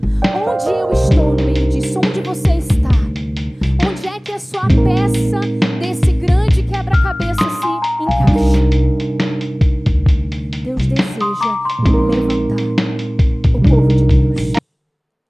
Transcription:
Already playing: A#2 G#3 C4 D#4 A#4
0.03 G#1
0.22 D5 G5, snare
0.47 C5 F5
0.66 A#4 D#5
0.92 B1 G4 C5
1.04 C3 G3
1.11 C2 D4 D#4, kick, closed hi-hat
1.19 A#4
1.38 snare, closed hi-hat
1.56 closed hi-hat
1.83 closed hi-hat
2.03 snare, closed hi-hat
2.25 closed hi-hat
2.45 kick, closed hi-hat
2.70 D2, kick, closed hi-hat
2.90 kick, closed hi-hat
3.16 closed hi-hat
3.37 closed hi-hat
3.61 C2, closed hi-hat
3.80 snare, closed hi-hat
4.04 closed hi-hat
4.26 closed hi-hat
4.54 closed hi-hat
4.63 A#2 G#3
4.70 A#1 C4, kick, closed hi-hat
4.74 D#4 A#4
4.97 closed hi-hat
5.14 closed hi-hat
5.42 closed hi-hat
5.62 snare, closed hi-hat
5.84 closed hi-hat
6.03 kick, closed hi-hat
6.28 A#1, kick, closed hi-hat
6.48 kick, closed hi-hat
6.74 closed hi-hat
6.93 F6, kick, closed hi-hat
7.20 G#1, closed hi-hat
7.38 C6 D#6, snare, closed hi-hat
7.62 G#5 C6, closed hi-hat
7.82 A#5, closed hi-hat
8.07 B1 F5 G#5
8.11 closed hi-hat
8.20 C3 G3
8.27 C2 D4, kick, closed hi-hat
8.32 D#4 A#4
8.54 snare, closed hi-hat
8.72 closed hi-hat
9.00 closed hi-hat
9.20 snare, closed hi-hat
9.41 closed hi-hat
9.61 kick, closed hi-hat
9.86 D2, kick, closed hi-hat
10.06 kick, closed hi-hat
10.32 closed hi-hat
10.53 closed hi-hat
10.77 C2, closed hi-hat
10.96 snare, closed hi-hat
11.20 C6 D#6, closed hi-hat
11.41 A#5 D6, closed hi-hat
11.65 C6
11.70 closed hi-hat
11.79 A#2
11.83 A#1 G#3 C4, kick, closed hi-hat
11.90 D#4 A#4
12.12 snare, closed hi-hat
12.30 closed hi-hat
12.58 closed hi-hat
12.78 snare, closed hi-hat
12.99 closed hi-hat
13.19 kick, closed hi-hat
13.44 A#1, kick, closed hi-hat
13.58 C3
13.62 C2 G3 D4, kick
13.67 D#4, closed hi-hat
13.73 A#4
13.90 closed hi-hat
14.09 kick, closed hi-hat
14.36 A#1, closed hi-hat
14.54 F5 A#5, closed hi-hat

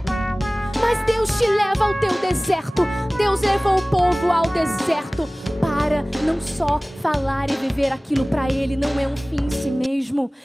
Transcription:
0.04 F#1 F#3 F#4, kick, closed hi-hat
0.09 A3 C#5
0.40 G#4, kick, closed hi-hat
0.74 A4, snare, closed hi-hat
1.08 closed hi-hat
1.28 G#4, kick
1.42 G#4, closed hi-hat
1.75 G#1 C#5, kick, closed hi-hat
2.09 snare, closed hi-hat
2.31 kick
2.44 closed hi-hat
2.74 B1 B2 B3 D4 A4, kick, closed hi-hat
2.79 A4 C#5
3.10 B4, kick, closed hi-hat
3.43 C#5, snare, closed hi-hat
3.77 closed hi-hat
3.99 A4, kick
4.07 F#3 D4 F#4
4.12 D2 A4 C#5, closed hi-hat
4.44 C#2 F#4, kick, closed hi-hat
4.79 snare, closed hi-hat
5.13 kick, open hi-hat
5.43 F#1 F#3 F#4 G#4, kick, closed hi-hat
5.48 A4 C#5
5.80 kick, closed hi-hat
6.13 snare, closed hi-hat
6.47 closed hi-hat
6.68 kick
6.81 closed hi-hat
7.14 G#1, kick, closed hi-hat
7.48 snare, closed hi-hat
7.70 kick
7.83 closed hi-hat
8.13 B1 B2 B3 D4, kick, closed hi-hat
8.18 A4 C#5
8.50 kick, closed hi-hat
8.82 snare, closed hi-hat
9.16 closed hi-hat
9.38 kick
9.47 F#3 D4 F#4
9.51 D2 A4 C#5, closed hi-hat

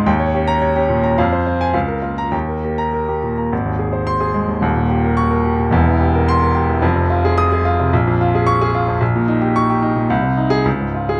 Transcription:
Already playing: C#2 G#2 G#3 G#4 G#5 C6
0.06 D#2 G5
0.20 C#5
0.34 C#4 G4
0.48 A#5
0.62 C#5
0.76 C#4 G4
0.89 A#2
1.03 C#4 A#5
1.18 F2 F5
1.33 C5
1.46 C4 F4
1.61 G#5
1.74 C#2 F5
1.88 A#4
2.02 A#3 F4
2.18 A#5
2.32 D#2 G5
2.48 A#4
2.64 A#3 G4
2.78 A#5
2.93 A#4
3.08 A#3 G4
3.23 A#2
3.38 A#3 A#5
3.52 G#1
3.66 D#2
3.79 G#4
3.93 C5
4.07 C6
4.20 G#4
4.34 G#3
4.48 D#2
4.61 D#1 D#2
4.77 A#2
4.90 G4
5.04 A#4
5.17 C#6
5.31 A#4
5.44 G4
5.58 A#2
5.71 E1 E2
5.87 E3
6.00 G4
6.15 A#4
6.28 C6
6.43 A#4
6.55 G4
6.69 E3
6.81 F1 F2
6.96 C3
7.10 F4
7.25 G#4
7.38 D#6
7.52 G#4
7.65 F4
7.80 C3
7.93 A#1
8.07 F2
8.21 F4
8.35 G#4
8.47 C#6
8.61 G#4
8.75 F4
8.88 F2
9.01 A#1
9.16 A#2
9.28 D#4
9.42 G4
9.56 C#6
9.70 G4
9.83 D#4
9.96 A#2
10.10 C2
10.23 C3
10.37 D#4
10.50 G#4
10.65 C#2
10.81 G#2
10.94 F4
11.09 G#4

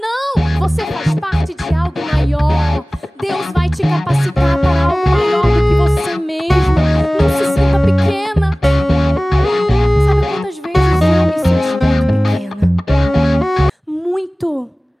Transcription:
0.37 D#2 F#3 C#4 F4 G#4
0.64 muted overdriven electric guitar stroke
0.79 F#3 C#4 F4 G#4
0.90 F#3 C#4 F4 A#4, muted fingered electric bass stroke
1.06 D#3
1.17 muted overdriven electric guitar stroke
1.32 D#2 F#3 C#4 F4 G#4
1.42 muted overdriven electric guitar stroke
1.59 F#3 C#4 F4 G#4, muted fingered electric bass stroke
1.69 D#2, muted overdriven electric guitar stroke
1.85 muted overdriven electric guitar stroke
1.96 F#3 C#4 F4 A#4
2.13 C#2
2.23 C2, muted overdriven electric guitar stroke
2.39 C#2, muted overdriven electric guitar stroke
2.49 D#2 F#3 C#4 F4 G#4
2.93 muted overdriven electric guitar stroke, muted fingered electric bass stroke
3.03 muted overdriven electric guitar stroke
3.20 muted overdriven electric guitar stroke
3.29 F#3 C#4 F4 G#4
3.46 muted overdriven electric guitar stroke
3.56 D#2, muted overdriven electric guitar stroke
3.73 muted overdriven electric guitar stroke
3.83 D#3 F#3 C#4 F4 G#4
3.99 muted overdriven electric guitar stroke
4.09 C#3 F#3 C#4 F4 G#4
4.26 muted overdriven electric guitar stroke
4.36 C#2 F#3 C#4 F4 G#4
4.53 muted overdriven electric guitar stroke
4.63 D#2 F#3 C#4 F4 G#4
4.89 F#4, muted overdriven electric guitar stroke
5.06 C#2 F#3 C#4 F4 G#4
5.16 F#3 C#4 F4 G#4 A#4
5.33 muted overdriven electric guitar stroke
5.43 A#1 F#3 C#4 F4 G#4
5.59 muted overdriven electric guitar stroke
5.70 C#2
5.86 muted overdriven electric guitar stroke
5.97 F#3 C#4 F4 G#4
6.13 muted overdriven electric guitar stroke
6.40 muted overdriven electric guitar stroke
6.50 C#2 F#3 C#4 F4 F#4 G#4
6.66 C#2, muted overdriven electric guitar stroke
6.77 D#2 F#3 C#4 D#4 F4 G#4
7.03 muted overdriven electric guitar stroke
7.19 D#2 F#3 C#4 F4 A#4
7.29 F#3 C#4 F4 G#4
7.46 muted overdriven electric guitar stroke
7.56 C#2 F#3 C#4 F4 G#4
7.72 muted overdriven electric guitar stroke
7.83 F#2, muted overdriven electric guitar stroke
7.98 F#3 C#4 F4 G#4
8.10 muted overdriven electric guitar stroke
8.25 muted overdriven electric guitar stroke
8.36 D#2, muted overdriven electric guitar stroke
8.52 muted overdriven electric guitar stroke
8.63 C#2 F#3 C#4 F4 G#4
8.80 muted overdriven electric guitar stroke
8.89 D#2 F#3 C#4 F4 G#4
9.16 F#4, muted overdriven electric guitar stroke
9.32 C#2 F#3 C#4 F4 G#4
9.42 F#3 C#4 F4 G#4 A#4
9.59 muted overdriven electric guitar stroke
9.69 A#1 F#3 C#4 F4 G#4
9.85 muted overdriven electric guitar stroke
9.96 C#2
10.11 muted overdriven electric guitar stroke
10.22 F#3 C#4 F4 G#4
10.38 muted overdriven electric guitar stroke
10.64 muted overdriven electric guitar stroke
10.75 C#2 F#3 C#4 F4 F#4 G#4
10.91 D#2, muted overdriven electric guitar stroke
11.01 F2 G#3 C4 D#4 G#4
11.28 muted overdriven electric guitar stroke
11.43 F2 G#3 C4 D#4 A#4
11.56 G#3 C4 D#4 G#4
11.72 muted overdriven electric guitar stroke
11.81 D#2 G#3 C4 D#4 G#4
11.98 muted overdriven electric guitar stroke
12.09 G#2, muted overdriven electric guitar stroke
12.25 G#3 C4 D#4 G#4
12.36 muted overdriven electric guitar stroke
12.51 muted overdriven electric guitar stroke
12.62 F2, muted overdriven electric guitar stroke
12.79 muted overdriven electric guitar stroke
12.88 C#2 G#3 C4 C#4 D#4 G#4
13.04 muted overdriven electric guitar stroke
13.14 D#2 F#3 C#4 F4 G#4
13.41 F#4, muted overdriven electric guitar stroke
13.56 C#2 F#3 C#4 F4 G#4

